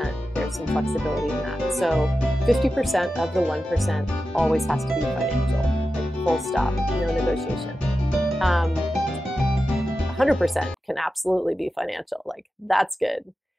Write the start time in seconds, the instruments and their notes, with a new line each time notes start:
Already playing: steel-string acoustic guitar A#4
0.03 upright bass A#1, steel-string acoustic guitar F3 G#3 D4 F4 A#4
0.35 steel-string acoustic guitar F3 G#3 D4 F4 A#4
0.54 steel-string acoustic guitar D4 F4 A#4
0.66 upright bass D2, steel-string acoustic guitar D3 A3 C4 F#4 A4
0.84 steel-string acoustic guitar C4 F#4 A4
0.97 upright bass G1, steel-string acoustic guitar D3 F#3 B3 D4 G4 B4
1.17 steel-string acoustic guitar A4
1.28 steel-string acoustic guitar D3 F#3 B3 D4 G4 D5
1.46 steel-string acoustic guitar B3 D4 G4
1.59 steel-string acoustic guitar D3 F#3 B3 D4 G4 C5
1.77 steel-string acoustic guitar B3 D4 G4 B4
1.91 upright bass C2, steel-string acoustic guitar C3 G3 A#3 E4 G4 E5
2.21 steel-string acoustic guitar C3 G3 A#3 E4 G4 E5
2.40 steel-string acoustic guitar A#3 E4 G4 D5
2.52 steel-string acoustic guitar C3 G3 A#3 E4 G4 C5
2.71 steel-string acoustic guitar A#3 E4 G4
2.83 upright bass F2, steel-string acoustic guitar F3 C4 E4 A4
3.03 steel-string acoustic guitar D5
3.15 steel-string acoustic guitar F3 C4 E4 A4 B4
3.32 steel-string acoustic guitar C4 E4 A4 C5
3.45 steel-string acoustic guitar F3 C4 E4 A4
3.65 steel-string acoustic guitar C4 E4 A4
3.76 upright bass G2, steel-string acoustic guitar D3 F3 B3 D4 G4
4.07 upright bass E2, steel-string acoustic guitar D3 F3 B3 D4 G4
4.25 steel-string acoustic guitar B3 D4 G4
4.38 upright bass D2, steel-string acoustic guitar D3 F3 B3 D4 G4
4.55 steel-string acoustic guitar B3 D4 G4
4.68 upright bass C2, steel-string acoustic guitar C3 G3 B3 E4 G4
4.90 steel-string acoustic guitar E5
5.00 upright bass B1, steel-string acoustic guitar C3 G3 B3 E4 G4 C5
5.18 steel-string acoustic guitar B3 E4 G4 E5
5.30 upright bass C2, steel-string acoustic guitar C3 G3 B3 E4 G4
5.49 steel-string acoustic guitar B3 E4 G4
5.63 upright bass D2, steel-string acoustic guitar D3 A3 C4 F#4 A4
5.94 steel-string acoustic guitar D3 A3 C4 F#4 A4
6.14 steel-string acoustic guitar C4 F#4 A4
6.26 steel-string acoustic guitar D3 A3 C4 F#4 A4
6.44 steel-string acoustic guitar C4 F#4 A4
6.57 upright bass G1, steel-string acoustic guitar D3 F#3 B3 D4 G4
6.77 steel-string acoustic guitar G5
6.87 steel-string acoustic guitar D3 F#3 B3 D4 G4 E5
7.07 steel-string acoustic guitar B3 D4 G4 F#5
7.18 steel-string acoustic guitar D3 F#3 B3 D4 G4
7.36 steel-string acoustic guitar B3 D4 G4
7.49 upright bass A#1, steel-string acoustic guitar F3 G#3 D4 F4 A#4
7.80 upright bass C2, steel-string acoustic guitar F3 G#3 D4 F4 A#4
7.99 steel-string acoustic guitar D4 F4 A#4
8.11 upright bass D2, steel-string acoustic guitar F3 G#3 D4 F4 A#4 D5
8.31 steel-string acoustic guitar D4 F4 A#4 D#5
8.43 upright bass D#2, steel-string acoustic guitar D#3 G3 C4 G4 C5 F5
8.64 steel-string acoustic guitar A#4
8.75 steel-string acoustic guitar D#3 G3 C4 G4 C5 D#5
8.94 steel-string acoustic guitar C4 G4 C5 G5
9.07 steel-string acoustic guitar D#3 G3 C4 G4 C5 F5
9.25 steel-string acoustic guitar C4 G4 C5 F#5
9.36 upright bass C2, steel-string acoustic guitar C3 G3 A#3 E4 G4 G5
9.57 steel-string acoustic guitar F5
9.67 upright bass D2, steel-string acoustic guitar C3 G3 A#3 E4 G4 E5
9.86 steel-string acoustic guitar A#3 E4 G4 E5
9.99 upright bass E2, steel-string acoustic guitar C3 G3 A#3 E4 G4
10.17 steel-string acoustic guitar A#3 E4 G4
10.28 upright bass F2, steel-string acoustic guitar F3 C4 D#4 G#4
10.61 steel-string acoustic guitar F3 C4 D#4 G#4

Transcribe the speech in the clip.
there's some flexibility in that. So 50% of the 1% always has to be financial, like full stop, no negotiation. Um, 100% can absolutely be financial, like that's good.